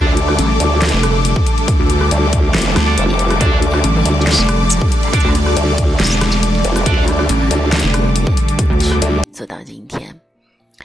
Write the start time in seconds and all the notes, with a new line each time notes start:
Already playing: D2 D3 G3 A3 D4 A4 D5 D6
0.17 closed hi-hat
0.28 cross-stick
0.39 A1, closed hi-hat
0.60 D2, closed hi-hat
0.82 snare, clap, closed hi-hat
0.85 closed hi-hat
0.89 closed hi-hat
0.93 F1
1.03 cross-stick, closed hi-hat
1.25 closed hi-hat
1.36 kick
1.47 closed hi-hat
1.58 closed hi-hat
1.68 kick, closed hi-hat
1.79 D2
1.90 closed hi-hat
2.01 cross-stick
2.11 D2, closed hi-hat
2.33 kick, closed hi-hat
2.54 F1, snare, clap, closed hi-hat
2.58 closed hi-hat
2.62 closed hi-hat
2.76 D2, cross-stick, snare, closed hi-hat
2.87 D4 A4 D5
2.98 F1, closed hi-hat
3.19 closed hi-hat
3.30 cross-stick, closed hi-hat
3.41 D2 D4 A4 D5, kick, closed hi-hat
3.62 closed hi-hat
3.74 cross-stick
3.84 A1, closed hi-hat
4.05 D2, closed hi-hat
4.27 snare, clap, closed hi-hat
4.31 closed hi-hat
4.34 closed hi-hat
4.38 F1
4.49 cross-stick, closed hi-hat
4.70 closed hi-hat
4.82 kick
4.92 closed hi-hat
5.03 closed hi-hat
5.13 D4 A4 D5, kick, closed hi-hat
5.25 D2
5.35 closed hi-hat
5.46 cross-stick
5.57 D2, closed hi-hat
5.78 kick, closed hi-hat
6.00 E1, snare, clap, closed hi-hat
6.04 closed hi-hat
6.07 closed hi-hat
6.21 cross-stick, snare, closed hi-hat
6.43 closed hi-hat
6.64 F1, closed hi-hat
6.76 cross-stick, closed hi-hat
6.86 D2 D4 A4 D5, kick, closed hi-hat
7.08 closed hi-hat
7.19 cross-stick
7.29 A1, closed hi-hat
7.51 D2, closed hi-hat
7.72 snare, clap, closed hi-hat
7.76 closed hi-hat
7.80 closed hi-hat
7.84 F1
7.94 cross-stick, closed hi-hat
8.16 closed hi-hat
8.27 kick
8.37 closed hi-hat
8.48 closed hi-hat
8.59 kick, closed hi-hat
8.70 D2
8.80 closed hi-hat
8.92 cross-stick
9.02 D2, closed hi-hat